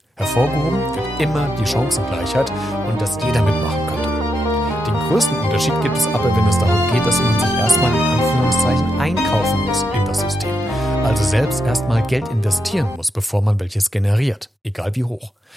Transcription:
0.19 C2 C3 D#4 G4 D#5 D#6
0.47 C4 C5 C6
0.72 A#3 A#4 A#5
0.94 B1 B2 B3 D4 G4 B4 B5
1.21 G3 G4 G5
1.34 G#3 G#4 G#5
1.47 G3 G4 G5
1.68 C2 C4 D#4 G4
1.72 C3 F3 D#4 F4 F5
1.96 G3 G4 G5
2.21 A#3 A#4 A#5
2.46 G1 G2 G#3 G#4 G#5
2.71 G3 G4 G5
2.84 F3 F4 F5
2.96 D#3 D#4 D#5
3.17 A#3 D#4 G4 D#5
3.21 D#2 D#4 G4 D#6
3.46 D4 D5 D6
3.71 C4 C5 C6
3.91 A#3 F4 A#4
3.95 D2 D4 A#4 D5 D6
4.20 A#3 A#4 A#5
4.33 C4 C5 C6
4.44 A#3 A#4 A#5
4.65 A#3 D#4 G4
4.69 D#2 G#3 G4 G#4 G#5
4.94 A#3 A#4 A#5
5.19 D4 D5 D6
5.44 D#2 D#3 C4 C5 C6
5.69 A#3 A#4 A#5
5.81 G#3 G#4 G#5
5.93 D4 D5 D6
6.14 G#3 C4 C5
6.18 F1 F2 C4 G#4 C6
6.44 G#4
6.67 F4 G#4 F5 F6
6.91 F1 F2 B3 D4 G4 D5 D6
7.18 G4
7.42 G4 G5 G6
7.65 D#2 C4 F4 G4 F5 F6
7.92 D#4 G4 D#5 D#6
8.17 C4 G4 C5 C6
8.38 F1 G#3 D4 F4
8.43 F2 C4 D4 C5 C6
8.68 D4
8.92 D4
9.14 G1 G2 C4 D#4 D#5 D#6
9.42 C4 C5 C6
9.67 A#3 C4 A#4 A#5
9.89 G1 G2 B3 D4 F4 B4 B5
9.93 G2
10.18 G3 F4 G4 G5
10.43 F3 F4 F5
10.66 C2 C3 D#3 C4 D#4 D#5
10.95 D#4
11.20 D#4
11.45 C2 C3 F3 D#4 F5
11.70 G3 D#4 G5
11.96 C4 D#4 C6
12.21 D#2 A#3 D#4 G4 G5 A#5
12.46 F1 F2 G#3 G#5
12.71 G1 G2 A#3 A#5
12.85 C4 C6

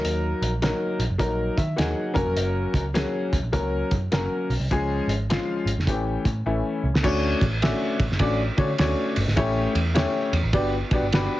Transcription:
Already playing: F#3 A#3 D#4 A#4
0.04 D#2, closed hi-hat
0.42 A#1, closed hi-hat
0.62 F#3 A#3 D#4 A#4, snare, closed hi-hat
0.99 A#1, closed hi-hat
1.10 F#1
1.18 A#1 F#3 A#3 D#4 A#4, kick, closed hi-hat
1.57 D#3 E5, kick, closed hi-hat
1.76 D#2 F#3 A#3 D#4 G#4 F#5, snare, closed hi-hat
2.14 F#1 F#3 A#3 C#4 A#4 G#5, kick, closed hi-hat
2.26 F1
2.36 F#1, closed hi-hat
2.74 C#2, kick, closed hi-hat
2.94 F#3 A#3 C#4 G#4, snare, closed hi-hat
3.33 C#2, kick, closed hi-hat
3.43 A#1
3.52 C#2 F#3 A#3 C#4 A#4, kick, closed hi-hat
3.91 F#2, kick, closed hi-hat
4.12 F#1 F#3 A#3 C#4 A#4, snare, closed hi-hat
4.50 B1, open hi-hat
4.60 C2
4.71 C#2 F3 G#3 C#4 G#4, kick, closed hi-hat
5.07 G#1, closed hi-hat
5.30 F3 G#3 C#4 F4, snare, closed hi-hat
5.65 G#1, closed hi-hat
5.77 F1, snare
5.87 A1 E3 A3 C#4 G4, kick, closed hi-hat
6.25 A2, kick, closed hi-hat
6.46 A1 E3 A3 C#4 E4
6.83 C2
6.94 C#2, snare
7.03 D2 A3 C#4 D4 F#4 C#5, kick, crash
7.41 A1, kick, ride
7.62 A3 C#4 D4 F#4 E5, snare, ride
8.00 A1, kick, ride
8.10 F#1, snare
8.19 A1 A3 C#4 D4 F#4 D5, kick, ride
8.57 D3 A3 C#4 D4 F#4 C#5, kick, ride
8.78 D2 A3 C#4 D4 F#4 C#5, snare, ride
9.16 G1, open hi-hat, ride
9.28 G#1, snare
9.36 A1 A3 C#4 E4 G4 C#5, kick, hi-hat pedal, ride
9.75 E2, ride
9.94 A3 C#4 E4 G4 C#5, snare, ride
10.33 E2, ride
10.43 A1
10.53 G1 B3 D4 F#4 G4 D5, kick, ride
10.91 B1 B3 D4 F#4 G4 D5, kick, ride
11.02 G1
11.13 G1 B3 D4 F#4 G4 B4, snare, ride

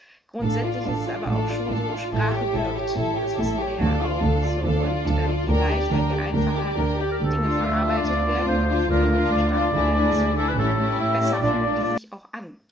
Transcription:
0.43 A1 A2 D4 A4 F5
0.64 F4 D5
0.86 A1 A2 D4 A4 F5
1.08 F4 D5
1.28 A1 A2 D4 A4 F5
1.49 F4 D5
1.70 A1 A2 D4 A4 F5
1.91 F4 D5
2.12 A1 A2 E4 A4 E5
2.33 G4 C#5
2.55 A1 A2 E4 A4 E5
2.75 G4 C#5
2.96 A1 A2 E4 A4 E5
3.16 G4 C#5
3.38 A1 A2 E4 A4 E5
3.59 G4 C#5
3.80 D2 D4 A4 F5
4.01 F4 D5
4.22 D2 D4 A4 F5
4.43 F4 D5
4.64 D2 D4 A4 F5
4.85 F4 D5
5.06 D2 D4 A4 F5
5.28 F4 D5
5.49 D2 D4 A#4 G5
5.70 G4 D5
5.92 D2 D4 A#4 G5
6.13 G4 D5
6.34 D2 D4 A#4 G5
6.56 G4 D5
6.77 D2 D4 A#4 G5
6.99 G4 D5
7.11 A#4
7.21 D2 A4
7.42 D4 F4
7.64 D2 E5
7.83 D4 F4
7.97 D5
8.06 D2 D5
8.27 D4 F4
8.48 D2 C5
8.69 D4 F4
8.89 D2 D4 F4 A#4
9.11 D4 F4
9.32 D2 D5
9.53 D4 F4
9.74 D2 D4 E4 G#4
9.95 D4 E4 G#4
10.16 D2
10.37 D4 E4 G#4 A4
10.49 B4
10.58 A1 A2 C#4 E4 G4 A4
10.79 C#4 E4 G4
11.00 A2 E5
11.21 C#4 E4 G4
11.32 D5
11.42 A#1 A#2 D4 F4 D5
11.63 D4 F4
11.84 A#2 D5

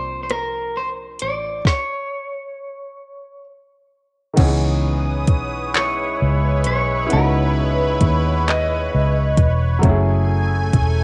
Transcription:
Already playing: C2 F3 A#3 C4 D4 G4 C5
0.23 C5
0.30 A#4, cross-stick, closed hi-hat
0.77 C5
1.19 A1 D5, closed hi-hat
1.65 C#5, kick, snare
4.34 D#3 B3, closed hi-hat, crash
4.38 C#2 E3 C#4 D#4 B4 C#5 D#6, kick
4.44 G#4
5.28 B1, kick, closed hi-hat
5.74 G#3 B3 E4 C#5, clap, closed hi-hat
6.22 C#2
6.64 B1 C#5, closed hi-hat
7.06 B3 E4, closed hi-hat
7.11 C#2 C#4 D#4 B4
7.16 F#4
8.01 D#2, kick, closed hi-hat
8.48 D#5, clap, closed hi-hat
8.95 C#2
9.37 E1, kick, closed hi-hat
9.79 F#3 A3
9.83 F#1 C#4 E4 G#5, kick, closed hi-hat
9.89 G#4
10.73 E1, kick, closed hi-hat

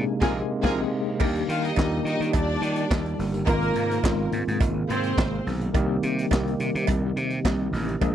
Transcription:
Already playing: C3 G#3 A#3 C4 D4 D#4
0.21 A#1 C3 G#3 A#3 C4 D#4 F4 G#4 A#4 G#5, kick, snare, crash
0.63 A#1 C3 G#3 A#3 C4 D#4 F4 G#4 A#4 G#5, kick, snare, crash
1.20 D#2 D#3 G3 A#3 D4 G4, kick, crash, cowbell
1.36 closed hi-hat
1.49 D#3 F4 F5, closed hi-hat
1.63 D#4 D#5, closed hi-hat
1.76 D#2 D#3 G3 A#3 D4 F4, kick, snare, clap, cowbell
1.84 G4
2.05 D#3 D#4 D#5, closed hi-hat
2.20 D#3, closed hi-hat
2.33 D#2 D4 D5, kick, closed hi-hat, cowbell
2.62 D#3, closed hi-hat
2.76 closed hi-hat
2.90 D#2, kick, snare, clap, cowbell
3.06 closed hi-hat
3.19 G1, snare, open hi-hat
3.34 closed hi-hat
3.46 G#1 C3 D#3 G#3 A#3 C4 F4 A#4, kick, closed hi-hat, cowbell
3.63 closed hi-hat
3.75 G#2, closed hi-hat
3.91 closed hi-hat
4.03 G#1 D#3 G#3 A#3 B3 F4, kick, snare, clap, cowbell
4.10 C4
4.32 G#2, closed hi-hat
4.48 G#2, closed hi-hat
4.60 G#1, kick, closed hi-hat, cowbell
4.89 G#2 C4 C5, closed hi-hat
5.04 closed hi-hat
5.18 G#1, kick, snare, clap, cowbell
5.47 B1, snare, open hi-hat
5.61 closed hi-hat
5.73 C2 D#3 G3 A#3 C4 D#4 G4, kick, closed hi-hat, cowbell
6.03 C3, closed hi-hat
6.19 closed hi-hat
6.31 C2 D#3 G3 A#3 C4 G4, kick, snare, clap, cowbell
6.48 closed hi-hat
6.60 C3, closed hi-hat
6.75 C3, closed hi-hat
6.87 C2, kick, closed hi-hat, cowbell
7.16 C3, closed hi-hat
7.30 closed hi-hat
7.45 C2, kick, snare, clap, cowbell
7.73 A1, snare, open hi-hat
7.89 closed hi-hat
8.01 A#1 D3 F3 G#3 A#3 D4 F4 G#4, kick, closed hi-hat, cowbell

